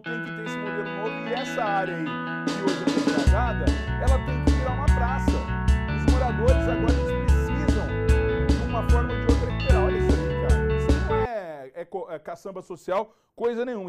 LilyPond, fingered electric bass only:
\new Staff \with { instrumentName = "Fingered electric bass" } { \clef bass \time 4/4 \key a \major \tempo 4 = 149 r1 | r1 | b,,4~ b,,16 r16 b,,4 d,8 cis,8 a,,8 | b,,4~ b,,16 r16 b,,4 d,8 cis,8 d,8 |
a,,8. b,,16 cis,8 b,,8 cis,8 b,,8 r8 gis,,8 | a,,8. cis,16 b,,8 a,,8 cis,8 a,,8 gis,,8 a,,8 | b,,8. cis,16 d,8 cis,8 d,8 cis,8 b,,8 a,,8 | }